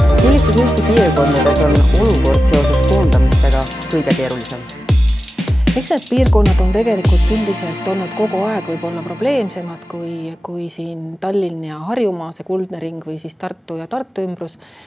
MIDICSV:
0, 0, Header, 1, 7, 480
1, 0, Start_track
1, 0, Key_signature, -2, "major"
1, 0, Tempo, 392157
1, 224, Time_signature, 4, 2, 24, 8
1, 14815, End_track
2, 0, Start_track
2, 0, Title_t, "Synth arpeggio sound"
2, 0, Program_c, 0, 84
2, 112, Note_on_c, 0, 69, 78
2, 190, Note_off_c, 0, 69, 0
2, 226, Note_on_c, 0, 67, 80
2, 260, Note_off_c, 0, 67, 0
2, 464, Note_on_c, 0, 70, 76
2, 500, Note_off_c, 0, 70, 0
2, 704, Note_on_c, 0, 82, 103
2, 763, Note_off_c, 0, 82, 0
2, 833, Note_on_c, 0, 75, 81
2, 884, Note_off_c, 0, 75, 0
2, 1072, Note_on_c, 0, 75, 81
2, 1150, Note_off_c, 0, 75, 0
2, 1184, Note_on_c, 0, 67, 84
2, 1219, Note_off_c, 0, 67, 0
2, 1426, Note_on_c, 0, 70, 83
2, 1460, Note_off_c, 0, 70, 0
2, 1664, Note_on_c, 0, 82, 101
2, 1723, Note_off_c, 0, 82, 0
2, 1792, Note_on_c, 0, 75, 81
2, 1844, Note_off_c, 0, 75, 0
2, 2032, Note_on_c, 0, 75, 84
2, 2110, Note_off_c, 0, 75, 0
2, 14815, End_track
3, 0, Start_track
3, 0, Title_t, "Synth pluck"
3, 0, Program_c, 1, 84
3, 114, Note_on_c, 1, 74, 76
3, 185, Note_off_c, 1, 74, 0
3, 1185, Note_on_c, 1, 79, 88
3, 1348, Note_off_c, 1, 79, 0
3, 1424, Note_on_c, 1, 77, 90
3, 1588, Note_off_c, 1, 77, 0
3, 1790, Note_on_c, 1, 74, 93
3, 1944, Note_off_c, 1, 74, 0
3, 2865, Note_on_c, 1, 72, 90
3, 3028, Note_off_c, 1, 72, 0
3, 3231, Note_on_c, 1, 74, 96
3, 3321, Note_off_c, 1, 74, 0
3, 3345, Note_on_c, 1, 72, 93
3, 4019, Note_off_c, 1, 72, 0
3, 14815, End_track
4, 0, Start_track
4, 0, Title_t, "Supersaw synth"
4, 0, Program_c, 2, 81
4, 0, Note_on_c, 2, 58, 78
4, 0, Note_on_c, 2, 62, 70
4, 0, Note_on_c, 2, 65, 73
4, 0, Note_on_c, 2, 69, 73
4, 0, Note_on_c, 2, 79, 86
4, 197, Note_off_c, 2, 58, 0
4, 197, Note_off_c, 2, 62, 0
4, 197, Note_off_c, 2, 65, 0
4, 197, Note_off_c, 2, 69, 0
4, 197, Note_off_c, 2, 79, 0
4, 224, Note_on_c, 2, 58, 86
4, 224, Note_on_c, 2, 63, 79
4, 224, Note_on_c, 2, 67, 80
4, 224, Note_on_c, 2, 74, 78
4, 224, Note_on_c, 2, 75, 100
4, 1637, Note_off_c, 2, 58, 0
4, 1637, Note_off_c, 2, 63, 0
4, 1637, Note_off_c, 2, 67, 0
4, 1637, Note_off_c, 2, 74, 0
4, 1637, Note_off_c, 2, 75, 0
4, 1664, Note_on_c, 2, 58, 83
4, 1664, Note_on_c, 2, 63, 71
4, 1664, Note_on_c, 2, 67, 71
4, 1664, Note_on_c, 2, 72, 73
4, 1664, Note_on_c, 2, 79, 87
4, 2117, Note_off_c, 2, 58, 0
4, 2117, Note_off_c, 2, 63, 0
4, 2117, Note_off_c, 2, 67, 0
4, 2117, Note_off_c, 2, 72, 0
4, 2117, Note_off_c, 2, 79, 0
4, 14815, End_track
5, 0, Start_track
5, 0, Title_t, "String section"
5, 0, Program_c, 3, 48
5, 0, Note_on_c, 3, 50, 80
5, 0, Note_on_c, 3, 53, 73
5, 0, Note_on_c, 3, 58, 77
5, 0, Note_on_c, 3, 65, 91
5, 0, Note_on_c, 3, 69, 75
5, 187, Note_off_c, 3, 53, 0
5, 187, Note_off_c, 3, 58, 0
5, 187, Note_off_c, 3, 65, 0
5, 202, Note_off_c, 3, 69, 0
5, 203, Note_off_c, 3, 50, 0
5, 225, Note_on_c, 3, 55, 73
5, 225, Note_on_c, 3, 58, 71
5, 226, Note_on_c, 3, 51, 85
5, 227, Note_on_c, 3, 67, 90
5, 1888, Note_off_c, 3, 55, 0
5, 1888, Note_off_c, 3, 58, 0
5, 1889, Note_off_c, 3, 67, 0
5, 1904, Note_on_c, 3, 55, 72
5, 1905, Note_on_c, 3, 58, 73
5, 1906, Note_on_c, 3, 60, 78
5, 1906, Note_on_c, 3, 67, 90
5, 4043, Note_off_c, 3, 55, 0
5, 4043, Note_off_c, 3, 67, 0
5, 4065, Note_on_c, 3, 65, 90
5, 4066, Note_on_c, 3, 36, 85
5, 4066, Note_on_c, 3, 53, 78
5, 5696, Note_off_c, 3, 51, 0
5, 5707, Note_off_c, 3, 60, 0
5, 5728, Note_off_c, 3, 36, 0
5, 5743, Note_on_c, 3, 50, 70
5, 5744, Note_on_c, 3, 57, 64
5, 5944, Note_off_c, 3, 58, 0
5, 5966, Note_off_c, 3, 53, 0
5, 5966, Note_off_c, 3, 65, 0
5, 5981, Note_off_c, 3, 50, 0
5, 5982, Note_off_c, 3, 57, 0
5, 7903, Note_on_c, 3, 62, 76
5, 7904, Note_on_c, 3, 46, 82
5, 7904, Note_on_c, 3, 53, 75
5, 7904, Note_on_c, 3, 57, 73
5, 7904, Note_on_c, 3, 65, 90
5, 12462, Note_off_c, 3, 62, 0
5, 12463, Note_off_c, 3, 46, 0
5, 12463, Note_off_c, 3, 53, 0
5, 12463, Note_off_c, 3, 57, 0
5, 12463, Note_off_c, 3, 65, 0
5, 14815, End_track
6, 0, Start_track
6, 0, Title_t, "Detuned saw bass"
6, 0, Program_c, 4, 39
6, 0, Note_on_c, 4, 38, 90
6, 201, Note_off_c, 4, 38, 0
6, 224, Note_on_c, 4, 39, 87
6, 1882, Note_off_c, 4, 39, 0
6, 1902, Note_on_c, 4, 36, 94
6, 4041, Note_off_c, 4, 36, 0
6, 14815, End_track
7, 0, Start_track
7, 0, Title_t, "Drums"
7, 224, Note_on_c, 9, 36, 120
7, 225, Note_on_c, 9, 42, 77
7, 225, Note_on_c, 9, 49, 49
7, 347, Note_off_c, 9, 36, 0
7, 347, Note_off_c, 9, 42, 0
7, 347, Note_off_c, 9, 49, 0
7, 465, Note_on_c, 9, 42, 65
7, 587, Note_off_c, 9, 42, 0
7, 592, Note_on_c, 9, 42, 46
7, 648, Note_off_c, 9, 42, 0
7, 648, Note_on_c, 9, 42, 62
7, 704, Note_off_c, 9, 42, 0
7, 704, Note_on_c, 9, 42, 83
7, 827, Note_off_c, 9, 42, 0
7, 832, Note_on_c, 9, 42, 62
7, 945, Note_off_c, 9, 42, 0
7, 945, Note_on_c, 9, 42, 66
7, 1067, Note_off_c, 9, 42, 0
7, 1184, Note_on_c, 9, 38, 112
7, 1184, Note_on_c, 9, 42, 74
7, 1184, Note_on_c, 9, 49, 39
7, 1307, Note_off_c, 9, 38, 0
7, 1307, Note_off_c, 9, 42, 0
7, 1307, Note_off_c, 9, 49, 0
7, 1424, Note_on_c, 9, 42, 61
7, 1547, Note_off_c, 9, 42, 0
7, 1552, Note_on_c, 9, 42, 48
7, 1608, Note_off_c, 9, 42, 0
7, 1608, Note_on_c, 9, 42, 65
7, 1665, Note_off_c, 9, 42, 0
7, 1665, Note_on_c, 9, 42, 75
7, 1787, Note_off_c, 9, 42, 0
7, 1905, Note_on_c, 9, 42, 65
7, 2027, Note_off_c, 9, 42, 0
7, 2144, Note_on_c, 9, 42, 83
7, 2144, Note_on_c, 9, 49, 50
7, 2145, Note_on_c, 9, 36, 123
7, 2267, Note_off_c, 9, 36, 0
7, 2267, Note_off_c, 9, 42, 0
7, 2267, Note_off_c, 9, 49, 0
7, 2384, Note_on_c, 9, 42, 69
7, 2507, Note_off_c, 9, 42, 0
7, 2512, Note_on_c, 9, 42, 48
7, 2568, Note_off_c, 9, 42, 0
7, 2568, Note_on_c, 9, 42, 62
7, 2624, Note_off_c, 9, 42, 0
7, 2624, Note_on_c, 9, 42, 87
7, 2747, Note_off_c, 9, 42, 0
7, 2752, Note_on_c, 9, 42, 62
7, 2864, Note_off_c, 9, 42, 0
7, 2864, Note_on_c, 9, 36, 62
7, 2864, Note_on_c, 9, 42, 66
7, 2987, Note_off_c, 9, 36, 0
7, 2987, Note_off_c, 9, 42, 0
7, 3104, Note_on_c, 9, 38, 118
7, 3104, Note_on_c, 9, 42, 75
7, 3104, Note_on_c, 9, 49, 41
7, 3226, Note_off_c, 9, 38, 0
7, 3226, Note_off_c, 9, 42, 0
7, 3226, Note_off_c, 9, 49, 0
7, 3344, Note_on_c, 9, 42, 67
7, 3467, Note_off_c, 9, 42, 0
7, 3472, Note_on_c, 9, 42, 52
7, 3528, Note_off_c, 9, 42, 0
7, 3528, Note_on_c, 9, 42, 67
7, 3584, Note_off_c, 9, 42, 0
7, 3584, Note_on_c, 9, 42, 79
7, 3707, Note_off_c, 9, 42, 0
7, 3712, Note_on_c, 9, 36, 57
7, 3823, Note_on_c, 9, 42, 67
7, 3825, Note_off_c, 9, 36, 0
7, 3825, Note_on_c, 9, 36, 104
7, 3945, Note_off_c, 9, 42, 0
7, 3947, Note_off_c, 9, 36, 0
7, 4063, Note_on_c, 9, 42, 85
7, 4063, Note_on_c, 9, 49, 53
7, 4065, Note_on_c, 9, 36, 114
7, 4186, Note_off_c, 9, 42, 0
7, 4186, Note_off_c, 9, 49, 0
7, 4187, Note_off_c, 9, 36, 0
7, 4303, Note_on_c, 9, 42, 70
7, 4426, Note_off_c, 9, 42, 0
7, 4430, Note_on_c, 9, 42, 51
7, 4487, Note_off_c, 9, 42, 0
7, 4487, Note_on_c, 9, 42, 66
7, 4544, Note_off_c, 9, 42, 0
7, 4544, Note_on_c, 9, 42, 85
7, 4666, Note_off_c, 9, 42, 0
7, 4671, Note_on_c, 9, 42, 67
7, 4783, Note_off_c, 9, 42, 0
7, 4783, Note_on_c, 9, 42, 69
7, 4906, Note_off_c, 9, 42, 0
7, 5023, Note_on_c, 9, 38, 114
7, 5023, Note_on_c, 9, 42, 77
7, 5023, Note_on_c, 9, 49, 43
7, 5146, Note_off_c, 9, 38, 0
7, 5146, Note_off_c, 9, 42, 0
7, 5146, Note_off_c, 9, 49, 0
7, 5263, Note_on_c, 9, 42, 69
7, 5386, Note_off_c, 9, 42, 0
7, 5391, Note_on_c, 9, 42, 53
7, 5448, Note_off_c, 9, 42, 0
7, 5448, Note_on_c, 9, 42, 72
7, 5504, Note_off_c, 9, 42, 0
7, 5504, Note_on_c, 9, 42, 80
7, 5626, Note_off_c, 9, 42, 0
7, 5745, Note_on_c, 9, 42, 71
7, 5867, Note_off_c, 9, 42, 0
7, 5983, Note_on_c, 9, 42, 86
7, 5983, Note_on_c, 9, 49, 50
7, 5984, Note_on_c, 9, 36, 124
7, 6106, Note_off_c, 9, 42, 0
7, 6106, Note_off_c, 9, 49, 0
7, 6107, Note_off_c, 9, 36, 0
7, 6223, Note_on_c, 9, 42, 73
7, 6346, Note_off_c, 9, 42, 0
7, 6351, Note_on_c, 9, 42, 52
7, 6407, Note_off_c, 9, 42, 0
7, 6407, Note_on_c, 9, 42, 66
7, 6463, Note_off_c, 9, 42, 0
7, 6463, Note_on_c, 9, 42, 92
7, 6586, Note_off_c, 9, 42, 0
7, 6591, Note_on_c, 9, 38, 38
7, 6591, Note_on_c, 9, 42, 65
7, 6704, Note_off_c, 9, 42, 0
7, 6704, Note_on_c, 9, 36, 64
7, 6704, Note_on_c, 9, 42, 70
7, 6713, Note_off_c, 9, 38, 0
7, 6826, Note_off_c, 9, 36, 0
7, 6826, Note_off_c, 9, 42, 0
7, 6943, Note_on_c, 9, 38, 117
7, 6943, Note_on_c, 9, 42, 81
7, 6943, Note_on_c, 9, 49, 38
7, 7066, Note_off_c, 9, 38, 0
7, 7066, Note_off_c, 9, 42, 0
7, 7066, Note_off_c, 9, 49, 0
7, 7183, Note_on_c, 9, 42, 70
7, 7306, Note_off_c, 9, 42, 0
7, 7310, Note_on_c, 9, 42, 51
7, 7366, Note_off_c, 9, 42, 0
7, 7366, Note_on_c, 9, 42, 69
7, 7422, Note_off_c, 9, 42, 0
7, 7422, Note_on_c, 9, 42, 84
7, 7545, Note_off_c, 9, 42, 0
7, 7551, Note_on_c, 9, 36, 57
7, 7662, Note_on_c, 9, 42, 70
7, 7664, Note_off_c, 9, 36, 0
7, 7664, Note_on_c, 9, 36, 103
7, 7785, Note_off_c, 9, 42, 0
7, 7787, Note_off_c, 9, 36, 0
7, 7903, Note_on_c, 9, 38, 86
7, 7904, Note_on_c, 9, 36, 118
7, 8025, Note_off_c, 9, 38, 0
7, 8027, Note_off_c, 9, 36, 0
7, 8623, Note_on_c, 9, 57, 83
7, 8624, Note_on_c, 9, 36, 118
7, 8746, Note_off_c, 9, 36, 0
7, 8746, Note_off_c, 9, 57, 0
7, 14815, End_track
0, 0, End_of_file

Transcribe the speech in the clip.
millistes Eesti piirkondades on olukord seoses koondamistega kõige keerulisem? eks need piirkonnad on tegelikult üldiselt olnud kogu aeg võib-olla probleemsemad kui, kui siin Tallinn ja Harjumaa, see kuldne ring või siis Tartu ja Tartu ümbrus